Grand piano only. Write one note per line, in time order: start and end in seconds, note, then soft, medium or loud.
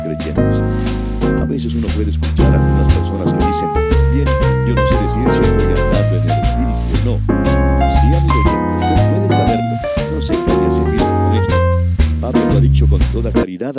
0.00 0.33 E5 medium
0.36 1.15 D#3 medium
0.36 1.15 F#3 medium
0.36 1.15 A#3 medium
0.36 1.15 C4 medium
0.36 0.84 D#5 medium
1.21 1.35 D#3 medium
1.21 1.36 F#3 medium
1.21 1.36 A#3 medium
1.21 1.37 C4 medium
2.39 3.17 D#3 medium
2.39 3.17 F3 medium
2.39 3.18 G#3 medium
2.39 3.18 C4 medium
3.25 3.38 D#3 medium
3.25 3.39 F3 medium
3.25 3.39 G#3 medium
3.25 3.40 C4 medium
3.42 3.75 G#4 medium
3.76 3.90 A4 medium
3.92 4.25 A#4 medium
4.26 4.41 C5 medium
4.43 4.76 A#4 medium
4.77 4.92 C5 loud
4.95 5.27 G#4 medium
5.25 5.89 D#3 medium
5.25 5.89 F#3 medium
5.25 5.89 A3 medium
5.25 5.89 C4 medium
5.25 5.42 A#4 medium
5.43 5.77 A4 medium
5.77 5.92 C5 medium
5.95 6.28 D#5 medium
6.30 6.76 F5 medium
7.29 7.92 F3 medium
7.29 7.92 G#3 medium
7.29 7.92 C4 medium
7.29 7.92 C#4 medium
7.46 7.79 C#5 medium
7.80 7.95 F5 medium
7.96 8.29 G#5 medium
8.30 8.45 C6 medium
8.45 9.24 F3 medium
8.45 9.24 G#3 medium
8.45 9.24 B3 medium
8.45 9.24 D#4 medium
8.45 8.80 B5 medium
8.82 8.96 F#5 medium
8.98 9.31 D#5 medium
9.29 9.44 F3 medium
9.29 9.44 G#3 medium
9.29 9.45 B3 medium
9.29 9.45 D4 medium
9.29 9.46 F#5 loud
9.48 9.81 F5 medium
9.84 9.98 D5 medium
9.99 10.32 A#4 medium
10.29 10.31 E4 medium
10.33 10.48 F4 medium
10.48 10.79 F#3 medium
10.48 10.79 A#3 medium
10.48 10.80 C#4 medium
10.48 10.80 F4 medium
10.48 10.83 F#4 medium
10.85 10.99 G4 medium
10.98 11.29 F#3 medium
10.98 11.30 A#3 medium
10.98 11.30 C#4 medium
10.98 11.30 D#4 medium
10.98 11.34 G#4 medium
11.36 11.50 A#4 medium
11.52 11.72 C5 medium
12.33 12.48 A#3 medium
12.33 12.48 B3 medium
12.33 12.49 D#4 medium
12.33 12.49 F4 medium
13.34 13.43 A#3 medium
13.34 13.43 B3 medium
13.34 13.43 D#4 medium
13.34 13.43 F4 medium